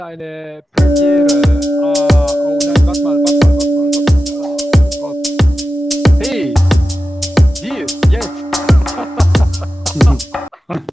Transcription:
0.78 10.48 D4 medium
0.78 10.48 D5 medium
0.78 kick medium
0.78 shaker soft
0.96 shaker soft
1.29 shaker medium
1.44 kick medium
1.44 shaker soft
1.62 shaker soft
1.95 shaker medium
2.10 kick medium
2.10 shaker soft
2.28 shaker soft
2.61 shaker medium
2.76 kick medium
2.76 shaker medium
2.94 shaker soft
3.27 shaker medium
3.42 kick medium
3.42 shaker medium
3.60 shaker soft
3.93 shaker medium
4.07 kick medium
4.07 shaker medium
4.26 shaker soft
4.59 shaker medium
4.73 kick medium
4.73 shaker soft
4.92 shaker soft
5.25 shaker medium
5.39 kick loud
5.39 shaker medium
5.58 shaker soft
5.91 shaker medium
6.05 kick loud
6.05 shaker medium
6.24 shaker soft
6.56 darbuka ka soft
6.56 darbuka dum medium
6.56 shaker medium
6.71 kick loud
6.71 shaker medium
6.90 shaker soft
7.23 shaker medium
7.37 kick loud
7.37 shaker medium
7.56 shaker soft
7.70 darbuka ka soft
7.89 shaker medium
8.03 kick loud
8.03 shaker medium
8.20 darbuka ka medium
8.20 shaker soft
8.53 darbuka tek medium
8.53 shaker medium
8.69 kick loud
8.69 shaker medium
8.86 darbuka tek medium
8.86 shaker soft
9.19 darbuka ka soft
9.19 darbuka dum medium
9.19 shaker medium
9.35 kick medium
9.35 shaker soft
9.53 shaker soft
9.87 shaker medium
10.01 kick loud
10.01 shaker medium
10.20 shaker soft
10.34 darbuka ka soft
10.34 darbuka tek medium

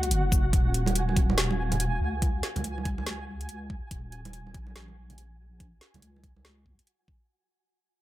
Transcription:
0.00 0.12 C#2 medium
0.00 7.25 A#3 medium
0.00 7.25 F#4 medium
0.00 7.30 F#4 medium
0.00 0.49 D#5 medium
0.00 0.56 F#5 medium
0.00 closed hi-hat soft
0.11 0.52 F#1 loud
0.11 closed hi-hat medium
0.32 kick loud
0.32 shaker medium
0.53 2.00 D#1 medium
0.53 7.25 F5 medium
0.53 7.32 G#5 medium
0.53 kick loud
0.53 closed hi-hat medium
0.74 closed hi-hat soft
0.86 closed hi-hat soft
0.86 high conga medium
0.95 closed hi-hat medium
1.09 high conga medium
1.17 kick loud
1.17 closed hi-hat soft
1.30 high conga medium
1.38 snare loud
1.38 closed hi-hat medium
1.51 high conga medium
1.72 closed hi-hat soft
1.72 low conga medium
1.80 closed hi-hat medium
2.01 2.42 C#2 medium
2.22 kick loud
2.22 closed hi-hat medium
2.43 snare medium
2.43 closed hi-hat medium
2.56 3.81 C#2 medium
2.56 closed hi-hat soft
2.56 high conga medium
2.56 low conga medium
2.64 closed hi-hat medium
2.78 high conga medium
2.85 kick loud
2.85 closed hi-hat medium
2.98 high conga medium
3.07 snare loud
3.07 closed hi-hat medium
3.41 closed hi-hat soft
3.49 closed hi-hat medium
3.70 kick loud
3.91 4.56 D#1 medium
3.91 kick loud
3.91 closed hi-hat medium
4.12 closed hi-hat medium
4.25 closed hi-hat soft
4.25 high conga medium
4.33 closed hi-hat medium
4.47 high conga medium
4.54 5.80 A#1 medium
4.54 kick loud
4.54 closed hi-hat soft
4.67 high conga medium
4.76 snare loud
4.76 closed hi-hat medium
4.88 high conga medium
5.10 closed hi-hat medium
5.10 low conga medium
5.18 closed hi-hat medium
5.60 kick loud
5.60 closed hi-hat medium
5.81 snare medium
5.81 closed hi-hat medium
5.94 6.65 C#2 medium
5.94 closed hi-hat soft
5.94 high conga medium
5.94 low conga medium
6.02 closed hi-hat medium
6.16 high conga medium
6.24 kick medium
6.24 closed hi-hat medium
6.36 high conga medium
6.45 snare loud
6.45 closed hi-hat medium
6.66 6.78 C#2 medium
6.66 kick medium
6.79 closed hi-hat medium
6.87 closed hi-hat medium
7.08 kick medium

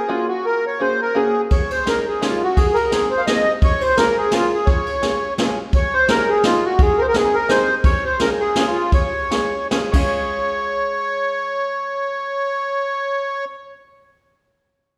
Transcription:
0.09 0.28 A#3 medium
0.09 0.28 C#4 medium
0.09 0.27 F4 medium
0.09 0.28 F#4 medium
0.09 0.29 G#4 medium
0.28 0.46 F#4 medium
0.45 0.65 A#4 medium
0.67 0.82 C#5 medium
0.80 0.99 A#3 soft
0.80 1.00 C#4 soft
0.80 1.00 F#4 soft
0.80 1.00 G#4 medium
0.80 1.01 C5 medium
1.02 1.18 A#4 medium
1.15 1.35 A#3 medium
1.15 1.35 C#4 medium
1.15 1.35 F#4 soft
1.15 1.42 G#4 medium
1.15 1.35 G#4 medium
1.51 1.71 C#5 medium
1.51 kick medium
1.51 ride soft
1.71 1.88 C5 medium
1.71 ride soft
1.86 2.06 G#3 soft
1.86 2.06 C#4 soft
1.86 2.06 D#4 soft
1.86 2.06 G#4 soft
1.86 2.05 A#4 medium
1.86 snare medium
1.86 ride soft
2.07 2.24 G#4 medium
2.22 2.41 G#3 medium
2.22 2.41 C#4 medium
2.22 2.41 D#4 medium
2.22 2.42 F4 medium
2.22 2.41 G#4 medium
2.22 snare medium
2.22 ride soft
2.43 2.59 F#4 medium
2.56 2.76 G#4 medium
2.56 kick medium
2.56 ride medium
2.74 2.92 A#4 medium
2.74 ride soft
2.90 3.11 G#3 soft
2.90 3.11 C4 soft
2.90 3.11 D#4 soft
2.90 3.09 G#4 medium
2.90 3.11 G#4 soft
2.90 snare medium
2.90 ride soft
3.11 3.21 C5 medium
3.18 3.26 F5 medium
3.26 3.47 G#3 medium
3.26 3.47 C4 medium
3.26 3.47 D#4 medium
3.26 3.47 G#4 medium
3.26 3.52 D#5 medium
3.26 snare medium
3.26 ride soft
3.62 3.83 C#5 loud
3.62 kick medium
3.62 ride medium
3.81 3.98 C5 medium
3.81 ride soft
3.97 4.16 G#3 medium
3.97 4.16 C#4 soft
3.97 4.17 F4 soft
3.97 4.17 G#4 soft
3.97 4.17 A#4 loud
3.97 snare medium
3.97 ride soft
4.18 4.34 G#4 medium
4.31 4.52 G#3 medium
4.31 4.52 C#4 medium
4.31 4.52 F4 medium
4.31 4.52 G#4 medium
4.31 snare medium
4.31 ride soft
4.54 4.68 G#4 medium
4.66 5.34 C#5 medium
4.66 kick medium
4.66 ride soft
4.87 ride soft
5.02 5.22 G#3 soft
5.02 5.22 C#4 soft
5.02 5.22 F4 soft
5.02 5.22 G#4 medium
5.02 snare medium
5.02 ride soft
5.38 5.58 G#3 medium
5.38 5.58 C#4 medium
5.38 5.58 F4 medium
5.38 5.58 G#4 medium
5.38 snare medium
5.38 ride soft
5.73 5.94 C#5 medium
5.73 kick medium
5.73 ride soft
5.94 6.10 C5 loud
6.08 6.28 G#3 soft
6.08 6.28 C#4 soft
6.08 6.28 D#4 soft
6.08 6.28 G#4 soft
6.08 6.29 A#4 medium
6.08 snare medium
6.08 ride soft
6.29 6.44 G#4 medium
6.43 6.63 G#3 medium
6.43 6.63 C#4 medium
6.43 6.64 D#4 medium
6.43 6.64 F4 medium
6.43 6.64 G#4 medium
6.43 snare medium
6.43 ride soft
6.65 6.81 F#4 medium
6.79 7.00 G#4 medium
6.79 kick medium
6.79 ride soft
6.98 7.03 A#4 medium
6.98 7.06 C5 medium
7.08 7.16 A#4 loud
7.14 7.34 G#3 soft
7.14 7.34 C4 soft
7.14 7.34 D#4 soft
7.14 7.34 G#4 medium
7.14 7.36 G#4 medium
7.14 snare medium
7.14 ride soft
7.34 7.51 A#4 medium
7.49 7.68 G#3 medium
7.49 7.68 C4 medium
7.49 7.68 D#4 medium
7.49 7.68 G#4 medium
7.49 7.75 C5 medium
7.49 snare medium
7.49 ride soft
7.84 8.04 C#5 loud
7.84 kick medium
7.84 ride soft
8.06 8.20 C5 medium
8.20 8.39 G#3 soft
8.20 8.39 C#4 medium
8.20 8.39 F4 medium
8.20 8.40 G#4 medium
8.20 8.30 A#4 medium
8.20 snare medium
8.20 ride soft
8.40 8.67 G#4 medium
8.56 8.76 G#3 medium
8.56 8.76 C#4 medium
8.56 8.76 F4 medium
8.56 8.76 G#4 medium
8.56 snare medium
8.56 ride soft
8.67 8.91 F4 medium
8.92 9.68 C#5 medium
8.92 kick medium
8.92 ride soft
9.31 9.52 G#3 soft
9.31 9.52 C#4 soft
9.31 9.52 F4 soft
9.31 9.52 G#4 medium
9.31 snare medium
9.31 ride soft
9.71 9.91 G#3 medium
9.71 9.92 C#4 medium
9.71 9.94 F4 medium
9.71 9.94 G#4 medium
9.71 snare medium
9.71 ride soft
9.91 14.04 G#3 medium
9.91 14.06 C#4 medium
9.91 14.07 F4 medium
9.91 13.45 C#5 medium
9.91 kick medium
9.91 crash medium
9.96 14.08 G#4 medium

